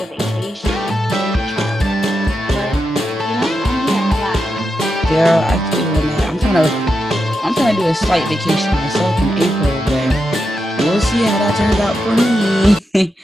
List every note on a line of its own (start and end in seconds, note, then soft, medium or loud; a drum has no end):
0.17 0.37 A2 medium
0.17 0.47 E4 medium
0.17 0.47 A4 medium
0.17 0.48 C#5 medium
0.17 snare loud
0.17 tambourine medium
0.17 crash medium
0.42 tambourine medium
0.63 0.86 A2 loud
0.63 0.88 A3 loud
0.63 0.93 E4 medium
0.63 0.93 A4 medium
0.63 0.94 B4 medium
0.63 kick loud
0.63 snare loud
0.63 tambourine medium
0.63 crash medium
0.69 0.90 G4 loud
0.87 1.06 A2 medium
0.87 1.12 A4 medium
0.87 tambourine medium
1.10 1.33 G3 loud
1.10 1.41 E4 medium
1.10 1.34 G4 loud
1.10 1.41 A4 medium
1.10 1.41 C#5 medium
1.10 1.34 E5 medium
1.10 snare loud
1.10 tambourine loud
1.10 crash soft
1.33 1.55 A2 medium
1.33 1.57 A3 medium
1.33 1.79 G5 medium
1.33 kick loud
1.56 1.75 A2 medium
1.56 1.86 E4 medium
1.56 1.86 A4 medium
1.56 1.87 C#5 medium
1.56 snare loud
1.56 tambourine soft
1.56 crash medium
1.80 2.26 G2 medium
1.80 2.27 G3 loud
1.80 2.71 A5 loud
1.80 kick loud
1.80 tambourine medium
2.03 2.33 E4 medium
2.03 2.33 A4 medium
2.03 2.34 C#5 medium
2.03 snare loud
2.03 tambourine medium
2.03 crash medium
2.27 2.49 A2 loud
2.27 2.50 A3 loud
2.27 kick loud
2.27 tambourine medium
2.48 2.72 C3 medium
2.48 2.73 C4 loud
2.48 2.78 E4 medium
2.48 2.79 A4 medium
2.48 2.79 C#5 medium
2.48 kick loud
2.48 snare loud
2.48 tambourine medium
2.48 crash medium
2.73 2.95 D3 medium
2.73 2.96 D4 loud
2.73 kick loud
2.73 tambourine medium
2.95 3.41 A2 medium
2.95 3.42 A3 loud
2.95 3.25 E4 medium
2.95 3.25 A4 medium
2.95 3.25 C#5 medium
2.95 snare loud
2.95 tambourine loud
2.95 crash soft
3.19 3.42 A4 medium
3.19 tambourine soft
3.41 3.63 E3 medium
3.41 3.71 E4 medium
3.41 3.65 E4 loud
3.41 3.71 A4 medium
3.41 4.10 C5 loud
3.41 3.72 C#5 medium
3.41 snare loud
3.41 crash medium
3.64 3.87 A2 medium
3.64 3.88 A3 loud
3.64 kick loud
3.64 tambourine medium
3.87 4.10 G2 medium
3.87 4.11 G3 medium
3.87 4.17 E4 medium
3.87 4.17 A4 medium
3.87 4.17 C#5 medium
3.87 snare loud
3.87 tambourine loud
3.87 crash medium
4.10 4.33 A2 medium
4.10 4.34 A3 loud
4.10 4.34 A4 loud
4.10 kick loud
4.10 tambourine medium
4.34 4.56 A2 loud
4.34 4.57 A3 loud
4.34 4.63 E4 medium
4.34 4.64 A4 medium
4.34 4.57 C5 medium
4.34 4.64 C#5 medium
4.34 kick loud
4.34 snare loud
4.34 tambourine medium
4.34 crash medium
4.57 4.76 A2 medium
4.57 4.80 C5 medium
4.79 5.03 G3 medium
4.79 5.10 E4 medium
4.79 5.03 G4 loud
4.79 5.03 G4 medium
4.79 5.10 A4 medium
4.79 5.11 C#5 medium
4.79 snare loud
4.79 tambourine loud
4.79 crash medium
5.04 5.26 A2 medium
5.04 5.27 A3 medium
5.04 5.49 A4 medium
5.04 kick loud
5.25 5.46 A2 medium
5.25 5.56 E4 medium
5.25 5.57 A4 medium
5.25 5.57 C#5 medium
5.25 snare loud
5.25 tambourine soft
5.25 crash medium
5.49 5.95 G2 medium
5.49 5.95 G3 loud
5.49 kick loud
5.49 tambourine medium
5.71 6.02 E4 medium
5.71 6.03 A4 medium
5.71 6.03 C#5 medium
5.71 snare loud
5.71 tambourine loud
5.71 crash medium
5.94 6.17 A2 loud
5.94 6.18 A3 loud
5.94 kick loud
5.94 tambourine medium
6.17 6.47 E4 medium
6.17 6.47 A4 medium
6.17 6.48 B4 medium
6.17 muted distorted electric guitar stroke medium
6.17 kick loud
6.17 snare loud
6.17 tambourine medium
6.17 crash soft
6.41 6.87 C3 medium
6.41 6.88 C4 medium
6.41 kick medium
6.41 tambourine medium
6.62 6.93 E4 medium
6.62 6.93 A4 medium
6.62 6.94 E5 medium
6.62 snare medium
6.62 tambourine loud
6.62 crash medium
6.88 7.10 A2 medium
6.88 7.11 A3 loud
6.88 7.10 A4 loud
6.88 kick loud
7.10 7.30 A2 medium
7.10 7.40 E4 medium
7.10 7.40 A4 medium
7.10 7.78 C5 loud
7.10 7.41 C#5 medium
7.10 snare loud
7.10 tambourine soft
7.10 crash medium
7.33 tambourine medium
7.56 7.76 A2 medium
7.56 7.86 E4 medium
7.56 7.86 A4 medium
7.56 7.87 C#5 medium
7.56 snare loud
7.56 tambourine loud
7.56 crash medium
7.79 8.03 A4 loud
7.79 tambourine medium
8.01 8.24 A2 loud
8.01 8.25 A3 loud
8.01 8.31 E4 medium
8.01 8.31 A4 medium
8.01 8.32 B4 medium
8.01 kick loud
8.01 snare loud
8.01 tambourine medium
8.01 crash medium
8.05 8.27 C5 loud
8.25 8.44 A2 medium
8.25 8.50 C5 medium
8.25 tambourine medium
8.47 8.71 G3 loud
8.47 8.79 E4 medium
8.47 8.71 G4 loud
8.47 8.72 G4 loud
8.47 snare loud
8.47 tambourine loud
8.47 crash medium
8.52 8.80 A4 medium
8.52 8.80 C#5 medium
8.70 8.93 A2 medium
8.70 8.94 A3 medium
8.70 9.18 A4 loud
8.70 kick loud
8.94 9.13 A2 medium
8.94 9.25 E4 medium
8.94 9.25 A4 medium
8.94 9.25 C#5 medium
8.94 snare loud
8.94 tambourine soft
8.94 crash medium
9.17 9.63 G2 loud
9.17 9.64 G3 loud
9.17 kick loud
9.17 tambourine medium
9.40 9.70 E4 medium
9.40 9.71 A4 medium
9.40 9.71 E5 medium
9.40 snare loud
9.40 tambourine medium
9.40 crash medium
9.63 9.86 A2 loud
9.63 9.87 A3 loud
9.63 kick loud
9.63 tambourine medium
9.85 10.09 C3 loud
9.85 10.10 C4 loud
9.85 10.15 E4 medium
9.85 10.16 A4 medium
9.85 10.16 C#5 medium
9.85 kick loud
9.85 snare loud
9.85 tambourine medium
9.85 crash medium
10.10 10.32 D3 loud
10.10 10.33 D4 medium
10.10 10.34 C6 loud
10.10 kick loud
10.10 tambourine medium
10.32 10.78 A2 loud
10.32 10.79 A3 loud
10.32 10.62 E4 medium
10.32 10.63 A4 medium
10.32 10.63 C#5 medium
10.32 10.56 A5 loud
10.32 snare loud
10.32 tambourine loud
10.32 crash medium
10.57 10.80 G5 medium
10.57 tambourine soft
10.79 11.02 E3 loud
10.79 11.09 E4 medium
10.79 11.02 E4 loud
10.79 11.09 A4 medium
10.79 11.10 C#5 medium
10.79 11.03 E5 medium
10.79 snare loud
10.79 tambourine soft
10.79 crash medium
11.03 11.25 A2 medium
11.03 11.25 A3 loud
11.03 11.26 C5 loud
11.03 kick loud
11.03 tambourine medium
11.25 11.48 G2 loud
11.25 11.48 G3 loud
11.25 11.55 E4 medium
11.25 11.55 A4 medium
11.25 11.49 A4 loud
11.25 11.56 C#5 medium
11.25 snare medium
11.25 tambourine medium
11.47 11.69 A2 medium
11.47 11.71 A3 loud
11.47 11.72 A4 loud
11.47 mid tom medium
11.47 tambourine medium
11.60 floor tom medium
11.70 12.17 A2 medium
11.70 11.97 E3 loud
11.70 11.93 A3 medium
11.70 11.86 E4 medium
11.70 11.86 A4 medium
11.70 11.86 C#5 medium
11.70 kick loud
11.70 snare loud
11.70 crash loud
11.94 12.19 E3 medium
11.94 12.20 A3 medium
11.94 12.09 E4 medium
11.94 12.09 A4 medium
11.94 12.10 C#5 medium
11.94 tambourine medium
12.17 12.43 A2 medium
12.17 12.41 E3 medium
12.17 12.39 A3 medium
12.17 12.47 E4 medium
12.17 12.47 A4 medium
12.17 12.48 C#5 medium
12.17 12.66 F#5 medium
12.17 snare loud
12.17 open hi-hat medium
12.17 tambourine loud
12.29 tambourine soft
12.40 12.62 A2 medium
12.40 12.64 E3 medium
12.40 12.66 A3 medium
12.40 tambourine medium
12.53 tambourine soft
12.62 12.79 A2 medium
12.62 12.79 E3 loud
12.62 12.79 E4 medium
12.62 12.79 A4 medium
12.62 12.79 C#5 medium
12.62 12.79 E5 loud
12.62 kick loud
12.62 snare loud
12.62 open hi-hat medium
12.62 tambourine soft
12.67 12.79 A3 medium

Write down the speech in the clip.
a vacation, ready to travel. But you know, I'm here. I'm alive. Girl, I feel on that. I'm trying to, I'm trying to do a slight vacation myself in April, but we'll see how that turns out for me.